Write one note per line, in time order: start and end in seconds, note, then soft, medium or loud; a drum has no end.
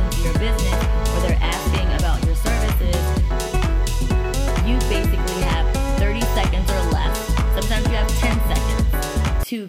0.00 3.15 B4 medium
0.00 3.18 C#6 medium
0.12 0.31 E1 loud
0.12 open hi-hat loud
0.12 ride medium
0.12 tambourine medium
0.12 cabasa medium
0.25 tambourine medium
0.25 high conga medium
0.25 cabasa soft
0.35 0.55 A1 loud
0.35 0.52 A3 medium
0.35 0.52 G#4 medium
0.35 0.52 A4 medium
0.35 0.52 B4 medium
0.35 0.52 C#5 medium
0.35 0.52 E5 loud
0.35 kick loud
0.35 ride medium
0.35 tambourine soft
0.35 cabasa soft
0.58 0.92 A1 medium
0.58 open hi-hat loud
0.58 ride medium
0.58 tambourine loud
0.58 high conga medium
0.58 cabasa medium
0.72 1.28 A3 loud
0.72 1.28 G#4 medium
0.72 1.28 A4 medium
0.72 1.28 B4 medium
0.72 1.28 C#5 medium
0.72 1.28 E5 loud
0.72 tambourine medium
0.72 cabasa soft
0.81 kick loud
0.81 clap loud
0.81 ride medium
0.81 tambourine soft
0.81 cabasa soft
0.96 1.26 A1 medium
1.06 open hi-hat loud
1.06 ride medium
1.06 tambourine medium
1.06 high conga medium
1.06 cabasa medium
1.19 tambourine medium
1.19 cabasa soft
1.29 1.40 D2 loud
1.29 kick loud
1.29 ride medium
1.29 tambourine soft
1.29 cabasa soft
1.43 1.74 D3 medium
1.43 1.74 F#4 medium
1.43 1.74 G#4 medium
1.43 1.74 C#5 medium
1.43 1.74 D5 medium
1.43 1.74 F#5 medium
1.43 high conga medium
1.52 open hi-hat loud
1.52 ride medium
1.52 tambourine medium
1.52 cabasa medium
1.66 1.96 D2 loud
1.66 tambourine medium
1.66 cabasa soft
1.76 1.93 D3 loud
1.76 1.93 F#4 medium
1.76 1.93 G#4 medium
1.76 1.93 C#5 medium
1.76 1.93 D5 medium
1.76 1.93 E5 loud
1.76 kick loud
1.76 clap loud
1.76 ride medium
1.76 tambourine soft
1.76 high conga medium
1.76 cabasa soft
1.99 2.19 A1 loud
1.99 kick medium
1.99 open hi-hat loud
1.99 ride medium
1.99 tambourine medium
1.99 cabasa medium
2.12 tambourine medium
2.12 high conga medium
2.12 cabasa soft
2.23 2.34 D1 medium
2.23 kick loud
2.23 ride medium
2.23 tambourine soft
2.23 cabasa soft
2.37 cabasa soft
2.46 2.79 A1 loud
2.46 2.63 D3 medium
2.46 2.63 F#4 medium
2.46 2.63 G#4 medium
2.46 2.63 C#5 medium
2.46 2.63 D5 medium
2.46 2.63 E5 loud
2.46 open hi-hat loud
2.46 ride medium
2.46 tambourine loud
2.46 high conga medium
2.46 cabasa medium
2.59 tambourine soft
2.59 cabasa soft
2.70 kick loud
2.70 clap loud
2.70 ride medium
2.70 cabasa soft
2.83 3.13 D2 loud
2.93 3.10 F#3 medium
2.93 3.10 F#4 medium
2.93 3.10 G#4 medium
2.93 3.10 C#5 medium
2.93 3.10 D5 medium
2.93 3.10 G#5 medium
2.93 open hi-hat loud
2.93 ride medium
2.93 tambourine medium
2.93 high conga loud
2.93 cabasa medium
3.07 tambourine medium
3.07 cabasa soft
3.16 3.28 F#1 loud
3.16 9.43 B4 medium
3.16 9.43 B5 medium
3.16 kick loud
3.16 ride medium
3.16 tambourine soft
3.16 cabasa soft
3.30 3.44 F#3 medium
3.30 3.44 F#4 medium
3.30 3.44 G#4 medium
3.30 3.44 A4 medium
3.30 3.44 B4 medium
3.30 3.44 E5 medium
3.30 high conga medium
3.40 open hi-hat loud
3.40 ride medium
3.40 tambourine medium
3.40 cabasa medium
3.54 3.84 F#1 loud
3.54 3.61 F#4 medium
3.54 tambourine medium
3.54 cabasa soft
3.63 3.80 F#3 medium
3.63 3.77 E4 medium
3.63 3.80 F#4 medium
3.63 3.80 G#4 medium
3.63 3.80 A4 medium
3.63 3.80 B4 medium
3.63 3.80 E5 medium
3.63 kick loud
3.63 clap loud
3.63 ride medium
3.63 tambourine soft
3.63 high conga medium
3.63 cabasa soft
3.87 4.06 E1 loud
3.87 open hi-hat loud
3.87 ride medium
3.87 tambourine loud
3.87 cabasa medium
4.01 tambourine medium
4.01 high conga loud
4.01 cabasa soft
4.10 4.30 F#1 loud
4.10 4.27 F#3 loud
4.10 4.19 F#4 medium
4.10 4.27 F#4 medium
4.10 4.27 G#4 medium
4.10 4.27 A4 medium
4.10 4.27 B4 medium
4.10 4.27 E5 loud
4.10 kick loud
4.10 ride medium
4.10 tambourine soft
4.10 cabasa soft
4.24 4.30 F#4 medium
4.34 4.67 F#1 medium
4.34 4.47 C#4 medium
4.34 open hi-hat loud
4.34 ride medium
4.34 tambourine medium
4.34 high conga medium
4.34 cabasa medium
4.47 5.15 F#3 loud
4.47 5.15 F#4 medium
4.47 5.14 G#4 medium
4.47 5.14 A4 medium
4.47 5.15 B4 medium
4.47 5.14 E5 loud
4.47 tambourine medium
4.47 cabasa soft
4.57 kick loud
4.57 clap loud
4.57 ride medium
4.57 cabasa soft
4.71 5.01 F#1 loud
4.81 open hi-hat loud
4.81 ride medium
4.81 tambourine medium
4.81 high conga medium
4.81 cabasa medium
4.94 5.01 E4 medium
4.94 tambourine medium
4.94 cabasa soft
5.04 5.15 F#1 loud
5.04 5.13 E4 medium
5.04 kick loud
5.04 ride medium
5.04 tambourine soft
5.04 cabasa soft
5.18 5.49 F#3 medium
5.18 5.49 F#4 medium
5.18 5.49 G#4 medium
5.18 5.49 A4 medium
5.18 5.49 B4 medium
5.18 5.49 F#5 medium
5.18 high conga medium
5.28 open hi-hat loud
5.28 ride medium
5.28 tambourine medium
5.28 cabasa medium
5.41 5.71 F#1 loud
5.41 5.48 C#4 medium
5.41 tambourine medium
5.41 cabasa soft
5.51 5.68 F#3 loud
5.51 5.60 C#4 medium
5.51 5.68 F#4 medium
5.51 5.68 G#4 medium
5.51 5.68 A4 medium
5.51 5.68 B4 medium
5.51 5.68 E5 loud
5.51 kick loud
5.51 clap loud
5.51 ride medium
5.51 tambourine soft
5.51 high conga medium
5.51 cabasa soft
5.74 5.94 E1 loud
5.74 6.21 C#4 medium
5.74 kick medium
5.74 open hi-hat loud
5.74 ride medium
5.74 tambourine medium
5.74 cabasa medium
5.88 tambourine medium
5.88 high conga loud
5.88 cabasa soft
5.98 6.17 F#1 loud
5.98 kick loud
5.98 ride medium
5.98 tambourine soft
5.98 cabasa soft
6.21 6.54 F#1 medium
6.21 6.38 F#3 medium
6.21 6.38 F#4 medium
6.21 6.38 G#4 medium
6.21 6.38 A4 medium
6.21 6.38 B4 medium
6.21 6.38 E5 loud
6.21 open hi-hat loud
6.21 ride medium
6.21 tambourine medium
6.21 high conga medium
6.21 cabasa medium
6.35 tambourine medium
6.35 cabasa soft
6.45 kick loud
6.45 clap loud
6.45 ride medium
6.45 cabasa soft
6.58 6.88 A1 medium
6.68 6.85 A3 medium
6.68 6.85 G#4 medium
6.68 6.85 A4 medium
6.68 6.85 B4 medium
6.68 6.85 C#5 medium
6.68 6.85 G#5 medium
6.68 open hi-hat loud
6.68 ride medium
6.68 tambourine loud
6.68 high conga medium
6.68 cabasa medium
6.82 tambourine medium
6.82 cabasa soft
6.92 7.03 A1 medium
6.92 kick loud
6.92 ride medium
6.92 tambourine soft
6.92 cabasa soft
7.05 7.19 A3 medium
7.05 7.19 G#4 medium
7.05 7.19 A4 medium
7.05 7.19 B4 medium
7.05 7.19 C#5 medium
7.05 7.19 E5 medium
7.05 high conga loud
7.15 open hi-hat loud
7.15 ride medium
7.15 tambourine medium
7.15 cabasa medium
7.28 7.59 A1 loud
7.28 tambourine medium
7.28 cabasa soft
7.38 7.55 A3 medium
7.38 7.55 G#4 medium
7.38 7.55 A4 medium
7.38 7.55 B4 medium
7.38 7.55 C#5 medium
7.38 7.55 E5 medium
7.38 kick loud
7.38 clap loud
7.38 ride medium
7.38 tambourine soft
7.38 high conga medium
7.38 cabasa soft
7.62 7.81 E1 loud
7.62 open hi-hat loud
7.62 ride medium
7.62 tambourine medium
7.62 cabasa medium
7.76 tambourine medium
7.76 high conga medium
7.76 cabasa soft
7.85 8.05 A1 loud
7.85 8.02 A3 loud
7.85 8.02 G#4 medium
7.85 8.02 A4 medium
7.85 8.02 B4 medium
7.85 8.02 C#5 medium
7.85 8.02 E5 loud
7.85 kick loud
7.85 ride medium
7.85 cabasa soft
8.09 8.41 A1 medium
8.09 open hi-hat loud
8.09 ride medium
8.09 tambourine medium
8.09 high conga medium
8.09 cabasa medium
8.22 8.78 A3 loud
8.22 8.78 G#4 medium
8.22 8.78 A4 medium
8.22 8.78 B4 medium
8.22 8.78 C#5 medium
8.22 8.78 E5 loud
8.22 tambourine medium
8.22 cabasa soft
8.32 kick loud
8.32 clap loud
8.32 ride medium
8.32 cabasa soft
8.46 8.76 A1 medium
8.55 open hi-hat loud
8.55 ride medium
8.55 tambourine medium
8.55 high conga medium
8.55 cabasa medium
8.69 tambourine soft
8.69 cabasa soft
8.78 8.90 D2 loud
8.78 kick loud
8.78 ride medium
8.78 tambourine soft
8.78 cabasa soft
8.93 9.24 D3 medium
8.93 9.24 F#4 medium
8.93 9.24 G#4 medium
8.93 9.24 C#5 medium
8.93 9.24 D5 medium
8.93 9.24 F#5 medium
8.93 high conga medium
9.02 open hi-hat loud
9.02 ride medium
9.02 tambourine medium
9.02 cabasa medium
9.16 9.43 D2 loud
9.16 tambourine medium
9.16 cabasa soft
9.26 9.43 D3 loud
9.26 9.43 F#4 medium
9.26 9.43 G#4 medium
9.26 9.43 C#5 medium
9.26 9.43 D5 medium
9.26 9.43 E5 loud
9.26 kick loud
9.26 clap loud
9.26 ride medium
9.26 tambourine soft
9.26 high conga medium
9.26 cabasa soft
9.40 cabasa soft